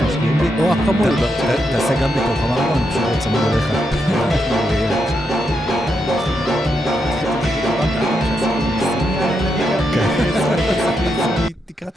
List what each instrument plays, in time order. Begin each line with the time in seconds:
Already playing: distorted electric guitar F#2 C#3 F#3 A3, lead electric guitar C#5
0.00 picked electric bass G#1, distorted electric guitar F#2 C#3 F#3
0.19 picked electric bass A1, distorted electric guitar A2 E3 A3
0.39 picked electric bass A1, kick, mid tom
0.58 picked electric bass A1, mid tom
0.77 picked electric bass A1, distorted electric guitar A2 E3 A3, kick, floor tom
0.98 picked electric bass A1, floor tom
1.11 lead electric guitar D5
1.16 picked electric bass A1, distorted electric guitar A2 E3 A3, lead electric guitar E5, kick, crash
1.38 snare
1.57 picked electric bass A1, lead electric guitar E5, kick, ride
1.75 picked electric bass A1, distorted electric guitar A2 E3 A3, snare
1.95 picked electric bass A1, lead electric guitar A5, kick, ride
2.15 picked electric bass A1, snare
2.35 picked electric bass F1, kick, ride
2.53 picked electric bass F#1, distorted electric guitar F#2 C#3 F#3, lead electric guitar G#5, snare
2.74 picked electric bass F#1, lead electric guitar A5, kick, ride
2.95 snare
3.05 lead electric guitar F#5
3.13 picked electric bass C#2, distorted electric guitar F#2 C#3 F#3, kick, ride
3.32 picked electric bass D2, distorted electric guitar D3 A3 D4, lead electric guitar E5, snare
3.52 picked electric bass D2, lead electric guitar D5, kick, ride
3.72 picked electric bass D2, snare
3.91 picked electric bass D2, distorted electric guitar D3 A3 D4, kick, ride
4.10 picked electric bass D2, snare
4.29 picked electric bass A1, distorted electric guitar A2 E3 A3, lead electric guitar E5, kick, crash
4.50 lead electric guitar E5, snare
4.69 picked electric bass A1, lead electric guitar E5, kick, ride
4.87 picked electric bass A1, distorted electric guitar A2 E3 A3, lead electric guitar G#5, snare
5.08 picked electric bass A1, lead electric guitar A5, kick, ride
5.27 picked electric bass A1, snare
5.48 picked electric bass F1, kick, ride
5.52 lead electric guitar G#5
5.66 picked electric bass F#1, distorted electric guitar F#2 C#3 F#3, lead electric guitar G#5, snare
5.87 picked electric bass F#1, lead electric guitar F#5, kick, ride
6.07 snare
6.17 lead electric guitar D5
6.25 picked electric bass F#1, distorted electric guitar F#2 C#3 F#3, kick, ride
6.44 picked electric bass D2, distorted electric guitar D3 A3 D4, lead electric guitar E5, snare
6.64 picked electric bass D2, lead electric guitar F#5, kick, ride
6.84 picked electric bass D2, snare
7.02 picked electric bass D2, distorted electric guitar D3 A3 D4, kick, snare
7.24 picked electric bass G#1, snare
7.43 picked electric bass A1, distorted electric guitar A2 E3 A3, lead electric guitar E5, kick, crash
7.63 snare
7.81 picked electric bass A1, lead electric guitar E5, kick, ride
8.01 picked electric bass A1, distorted electric guitar A2 E3 A3, lead electric guitar G#5, snare
8.21 picked electric bass A1, lead electric guitar A5, kick, ride
8.41 picked electric bass A1, snare
8.60 picked electric bass F1, kick, ride
8.80 picked electric bass F#1, distorted electric guitar F#2 C#3 F#3, lead electric guitar G#5, snare
8.99 picked electric bass F#1, lead electric guitar A5, kick, ride
9.20 snare
9.30 lead electric guitar F#5
9.37 picked electric bass F#1, distorted electric guitar F#2 C#3 F#3, kick, ride
9.57 picked electric bass D2, distorted electric guitar D3 A3 D4, lead electric guitar E5, snare
9.78 picked electric bass D2, lead electric guitar D5, kick, ride
9.99 picked electric bass D2, snare
10.17 picked electric bass D2, distorted electric guitar D3 A3 D4, kick, ride
10.38 picked electric bass D2, snare
10.56 picked electric bass A1, distorted electric guitar A2 E3 A3, lead electric guitar E5, kick, crash
10.78 snare
10.96 picked electric bass A1, lead electric guitar F#5, kick, ride
11.15 picked electric bass A1, distorted electric guitar A2 E3 A3, snare
11.36 picked electric bass A1, lead electric guitar E5, kick, ride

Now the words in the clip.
משקיעים בי. או אקמול בארצות הברית. תעשה גם ביטוח, אמר לו, אני פשוט אהיה צמוד אליך. הבנתי. אה, אנחנו, אתם זוכרים שפעם דאגנו שהסיפור עם סין יעלה לליגה כן. בסכומי כסף מ- מתקרת